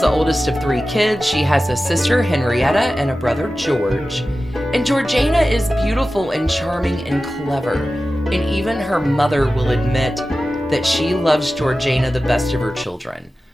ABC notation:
X:1
M:4/4
L:1/16
Q:"Swing" 1/4=94
K:Emix
V:1 name="Resonator guitar played with a steel bar"
[Af]3 [Af] [Fd]3 [Af] [da]3 [ca] [DB]3 [Fd] | [Ge]4 [Ec]2 [DB]2 [B,G]4 [DB]3 [Fd] | [Ge]3 [Ge]4 [Fd] [Ec]2 [CA]2 [CG]3 [DB] | [Fc]3 [Ec]4 [DB] [CA]2 [A,F]2 [Fc]3 [Fd] |
[DB]3 [Ec] [Gd]4 [Ge]2 [Ec]2 [DB]3 [Fd] |]
V:2 name="Ukulele"
[DFAB]4 [DFAB]2 [DFB]6 [DFAB]2 [DFB]2 | [DEGB]4 [DEGB]2 [DEB]6 [DEGB]2 [DEB]2 | [CEG]4 [CEG]2 [CEA]6 [CEG]2 [CEA]2 | [DFAc]4 [DFAc]2 [Fc]6 [DFAc]2 [DFc]2 |
[DEGB]4 [DEGB]2 [DEB]6 [DEGB]2 [DEB]2 |]
V:3 name="Upright bass" clef=bass
B,,,8 F,,2 F,,6 | E,,8 B,,,2 B,,,6 | A,,,8 E,,2 E,,6 | D,,8 A,,,2 A,,,6 |
E,,8 B,,,2 B,,,6 |]